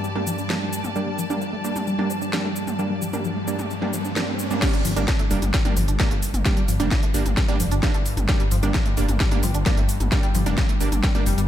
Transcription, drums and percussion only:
0.04 shaker soft
0.16 mid tom medium
0.27 shaker medium
0.38 shaker soft
0.50 snare loud
0.50 shaker soft
0.73 shaker medium
0.84 mid tom medium
0.84 shaker soft
0.96 shaker soft
1.19 shaker medium
1.30 mid tom medium
1.30 shaker soft
1.42 shaker soft
1.65 shaker medium
1.76 mid tom medium
1.76 shaker soft
1.87 shaker soft
1.99 mid tom medium
2.10 shaker medium
2.22 shaker soft
2.33 snare loud
2.33 shaker soft
2.56 shaker medium
2.67 mid tom medium
2.67 shaker soft
2.79 shaker soft
3.02 shaker medium
3.13 mid tom medium
3.13 shaker soft
3.25 shaker soft
3.48 shaker medium
3.59 mid tom medium
3.59 shaker soft
3.71 shaker soft
3.82 mid tom medium
3.93 shaker medium
4.05 shaker soft
4.16 snare loud
4.16 shaker soft
4.39 shaker medium
4.51 mid tom medium
4.51 shaker soft
4.62 kick loud
4.62 snare loud
4.62 closed hi-hat medium
4.62 crash loud
4.62 shaker soft
4.74 closed hi-hat medium
4.85 open hi-hat loud
4.85 shaker medium
4.96 closed hi-hat medium
4.96 mid tom medium
4.96 shaker soft
5.08 kick loud
5.08 snare loud
5.08 closed hi-hat medium
5.08 shaker soft
5.19 closed hi-hat medium
5.31 open hi-hat medium
5.31 shaker medium
5.42 closed hi-hat medium
5.42 mid tom medium
5.42 shaker soft
5.54 kick loud
5.54 snare loud
5.54 closed hi-hat medium
5.54 shaker soft
5.65 closed hi-hat medium
5.65 mid tom medium
5.77 open hi-hat loud
5.77 shaker medium
5.88 closed hi-hat medium
5.88 shaker soft
6.00 kick loud
6.00 snare loud
6.00 closed hi-hat medium
6.00 shaker soft
6.11 closed hi-hat medium
6.23 open hi-hat medium
6.23 shaker medium
6.34 closed hi-hat medium
6.34 mid tom medium
6.34 shaker soft
6.45 kick loud
6.45 snare loud
6.45 closed hi-hat medium
6.45 shaker soft
6.57 closed hi-hat medium
6.68 open hi-hat loud
6.68 shaker medium
6.80 closed hi-hat medium
6.80 mid tom medium
6.80 shaker soft
6.91 kick loud
6.91 snare loud
6.91 closed hi-hat medium
6.91 shaker soft
7.03 closed hi-hat medium
7.14 open hi-hat medium
7.14 shaker medium
7.26 closed hi-hat medium
7.26 mid tom medium
7.26 shaker soft
7.37 kick loud
7.37 snare loud
7.37 closed hi-hat medium
7.37 shaker soft
7.49 closed hi-hat medium
7.49 mid tom medium
7.60 open hi-hat loud
7.60 shaker medium
7.71 closed hi-hat medium
7.71 shaker soft
7.83 kick loud
7.83 snare loud
7.83 closed hi-hat medium
7.83 shaker soft
7.94 closed hi-hat medium
8.06 open hi-hat medium
8.06 shaker medium
8.17 closed hi-hat medium
8.17 mid tom medium
8.17 shaker soft
8.29 kick loud
8.29 snare loud
8.29 closed hi-hat medium
8.29 shaker soft
8.40 closed hi-hat medium
8.51 open hi-hat loud
8.51 shaker medium
8.63 closed hi-hat medium
8.63 mid tom loud
8.63 shaker soft
8.74 kick loud
8.74 snare loud
8.74 closed hi-hat medium
8.74 shaker soft
8.86 closed hi-hat medium
8.97 open hi-hat medium
8.97 shaker medium
9.09 closed hi-hat medium
9.09 mid tom loud
9.09 shaker soft
9.20 kick loud
9.20 snare loud
9.20 closed hi-hat medium
9.20 shaker soft
9.31 closed hi-hat medium
9.31 mid tom medium
9.43 open hi-hat loud
9.43 shaker medium
9.54 closed hi-hat medium
9.54 shaker soft
9.66 kick loud
9.66 snare loud
9.66 closed hi-hat medium
9.66 shaker soft
9.77 closed hi-hat medium
9.89 open hi-hat medium
9.89 shaker medium
10.00 closed hi-hat medium
10.00 mid tom medium
10.00 shaker soft
10.12 kick loud
10.12 snare loud
10.12 closed hi-hat medium
10.12 shaker soft
10.23 closed hi-hat medium
10.35 open hi-hat loud
10.35 shaker medium
10.46 closed hi-hat medium
10.46 mid tom loud
10.46 shaker soft
10.58 kick loud
10.58 snare loud
10.58 closed hi-hat medium
10.58 shaker soft
10.69 closed hi-hat medium
10.81 open hi-hat medium
10.81 shaker medium
10.92 closed hi-hat medium
10.92 mid tom loud
10.92 shaker soft
11.03 kick loud
11.03 snare loud
11.03 closed hi-hat medium
11.03 shaker soft
11.15 closed hi-hat medium
11.15 mid tom loud
11.26 open hi-hat loud
11.26 shaker medium
11.38 closed hi-hat medium
11.38 shaker soft

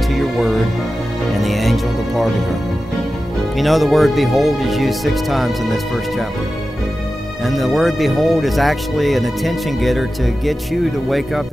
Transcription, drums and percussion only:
1.63 taiko medium
2.49 taiko high medium
2.71 taiko low-mid medium
2.92 taiko high loud
3.13 taiko low loud
3.35 taiko loud
5.06 taiko medium
6.35 taiko medium
6.77 taiko loud
8.49 taiko medium
9.78 taiko medium
10.21 taiko medium

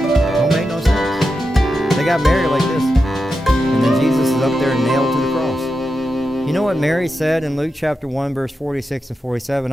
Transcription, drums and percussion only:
0.07 snare soft
0.16 kick loud
0.16 snare soft
0.34 snare soft
0.50 snare loud
0.50 hi-hat pedal medium
0.68 snare soft
0.77 snare soft
0.86 kick loud
0.86 snare soft
0.95 snare soft
1.04 snare soft
1.21 snare loud
1.21 hi-hat pedal medium
1.38 snare soft
1.56 kick loud
1.56 snare soft
1.73 snare soft
1.90 snare loud
1.90 hi-hat pedal medium
2.08 snare soft
2.17 snare soft
2.25 kick loud
2.25 snare soft
2.34 snare soft
2.43 snare soft
2.59 snare loud
2.59 hi-hat pedal medium
2.78 snare soft
2.87 snare soft
2.96 kick loud
2.96 snare soft
3.14 snare soft
3.31 snare soft
3.31 hi-hat pedal medium
3.48 kick medium
3.48 crash medium

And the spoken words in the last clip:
Don't make no sense. They got Mary like this, and then Jesus is up there nailed to the cross. You know what Mary said in Luke chapter 1, verse 46 and 47?